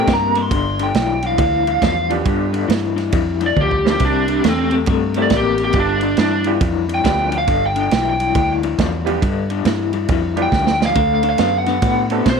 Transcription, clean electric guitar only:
0.08 C3 A#3
0.36 C3 A#3
0.52 G2 D3
0.79 G2 D3
0.95 G2 E3
1.23 G2 E3
1.38 G2 E3
1.68 G2 E3
1.82 G2 F3
2.10 G2 F3
2.26 G2 D3
2.53 G2 D3
2.68 G2 E3
2.96 G2 E3
3.13 G2 E3
3.40 G2 E3
3.56 G2 F3
3.85 G2 F3
4.01 C3 G3
4.29 C3 G3
4.44 C3 A3
4.72 C3 A3
4.89 C3 A3
5.16 C3 A3
5.32 A#3
5.59 C3 A#3
5.76 G2 D3
6.03 G2 D3
6.18 G2 E3
6.46 G2 E3
6.61 G2 E3
6.89 G2 E3
7.04 G2 F3
7.32 G2 F3
7.47 G2 D3
7.75 G2 D3
7.92 G2 E3
8.20 G2 E3
8.35 G2 E3
8.64 G2 E3
8.80 G2 F3
9.08 G2 F3
9.23 G2 D3
9.50 G2 D3
9.66 G2 E3
9.94 G2 E3
10.09 G2 E3
10.36 G2 E3
10.52 G2 F3
10.80 G2 F3
10.95 D3 A3
11.23 D3 A3
11.40 D3 B3
11.67 D3 B3
11.83 D3 B3
12.10 D3 B3
12.26 D3 C4

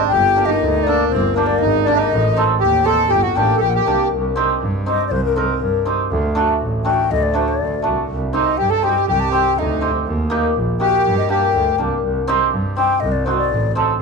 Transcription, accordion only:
Already playing: D4
0.12 G4
0.48 D#4
0.87 D4
1.11 C4
1.35 A#3
1.60 D#4
1.85 D4
1.96 D#4
2.60 G4
2.85 A4
3.09 G4
3.22 F#4
3.36 G4
3.56 G4 A4
3.75 G4
8.34 D#4
8.58 G4
8.70 A4
8.84 G4
8.89 F#4
8.96 G4
9.08 G4
9.57 D#4
10.81 G4
11.30 G4

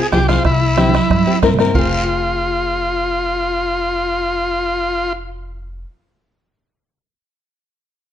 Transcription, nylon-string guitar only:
0.13 C4 F4 G#4
0.29 C4 F4 G#4
0.77 C4 E4 G4
1.27 C4 E4 G4
1.42 C4 E4 A#4
1.59 C4 E4 A#4
1.74 C4 F4
1.78 G#4

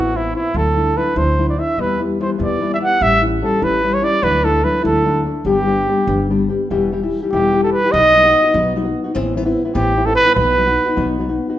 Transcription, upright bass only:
Already playing: A1
0.54 D2
1.16 D2
1.78 E2
2.40 E2
3.01 A1
3.62 A1
4.23 D2
4.85 D2
5.45 G1
6.07 G1
6.71 E1
7.33 E1
7.94 B1
8.54 B1
9.16 A1
9.75 A1
10.36 B1
10.97 B1

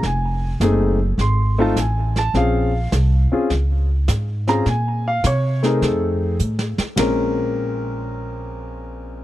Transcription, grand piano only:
0.05 G#5
0.61 A3 C4 D#4 G#4
1.21 C6
1.58 A3 C4 D#4 F4 A5
1.79 G#5
2.19 A5
2.35 C4 C#4 F4 G#4 F5
3.32 C4 C#4 F4 G#4
4.48 C4 C#4 F4 G#4 A#5
4.69 G#5
5.08 F5
5.27 C#5
5.63 A3 C4 D#4 G#4 A#4
5.84 A4
6.96 A#2 G#3 C4 C#4 A#4

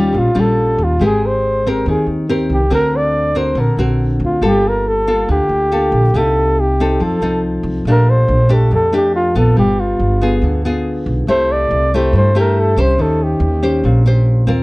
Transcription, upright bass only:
Already playing: D#2
0.14 A#1
0.36 A#1
0.78 D#2
0.99 G#1
1.86 D#2
2.07 D#2
2.50 C2
2.70 D2
3.55 A#1
3.77 A#1
4.20 D2
4.41 G1
5.28 D2
5.49 D2
5.92 A#1
6.14 C2
7.00 F2
7.21 C2
7.63 C2
7.85 A#1
8.28 A#1
8.71 F2
9.35 A#1
9.57 G1
9.99 G1
10.42 D2
11.06 B1
11.27 C2
11.71 C2
12.13 G2
12.77 C2
12.98 D#2
13.40 D#2
13.84 A#1
14.47 D#2

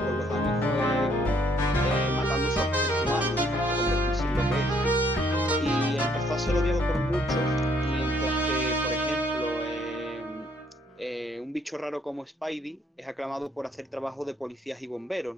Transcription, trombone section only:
Already playing: C3 D#3 G#3
0.29 C3 D#3 G#3
0.78 F3 G#3 C4
1.10 A#3
1.26 D3 F3 B3

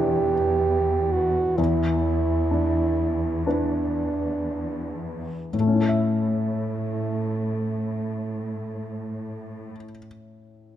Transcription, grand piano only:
Already playing: E2 B2 D4 E4 B4
1.58 E2
2.51 D4
3.47 D4 E4 B4
5.53 A2
5.60 A3
5.67 C#4
5.74 E4
5.81 A4
5.89 E5

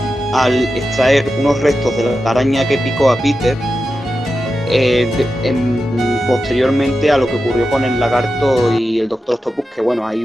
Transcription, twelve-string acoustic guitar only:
Already playing: G#3 B3
0.00 E4 G#4
0.36 G#3 B3 E4 G#4
0.59 B3 E4 G#4
0.81 A2 F#3 A3 C#4 G#4
1.03 A3 C#4 G#4
1.25 F#3 A3 C#4 G#4
1.69 A2 F#3 A3 C#4 G#4
2.11 F#3 A3 C#4 G#4
2.33 A3 C#4 G#4
2.53 A2 E3 B3 C#4 A4
2.75 B3 C#4 A4
2.96 E3 B3 C#4 A4
3.40 A2 E3 B3 C#4 A4
3.83 E3 B3 C#4 A4
4.05 B3 C#4 A4
4.25 A2 E3 B3 C#4 A4
4.46 B3 C#4 A4
4.66 E3 B3 C#4 A4
5.11 A2 E3 B3 C#4 A4
5.55 E3 B3 C#4 A4
5.77 B3 C#4 A4
5.99 G#3 B3 E4 G#4
6.21 B3 E4 G#4
6.43 G#3 B3 E4 G#4
6.84 G#3 B3 E4 G#4
7.27 G#3 B3 E4 G#4
7.50 B3 E4 G#4
7.71 A2 F#3 C#4 F#4 G#4
8.13 F#3 C#4 F#4 G#4
8.57 A2 F#3 C#4 F#4 G#4

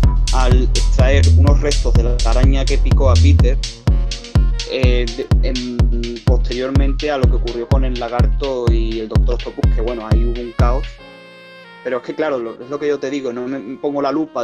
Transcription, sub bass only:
Already playing: E1
0.27 E1
0.64 E1
1.12 E2
1.47 E1
1.84 E1
2.19 E1
2.56 E1
3.04 E2

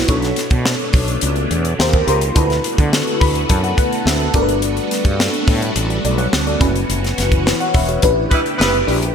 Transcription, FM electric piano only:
Already playing: E4 F#4 B4 C#5
0.08 D4 F#4 A4 C#5
1.79 F4 G4 A#4 C5
2.07 F4 G4 A#4 C5
2.35 E4 F#4 A4 B4
3.20 B5
3.49 A5
3.63 F#5
3.77 F#5
4.07 E5
4.34 D4 F#4 A4 A#4 D5
4.42 B4
6.05 A4 D5
6.18 C#5 F#5
6.47 A4 D5
6.60 C#4 E4 F#4 B4
7.46 F#4 B4
7.60 C#5 F#5
7.74 B4 E5
7.89 F#4 C#5
8.02 D4 E4 G4 B4
8.87 D4 E4 G4 B4

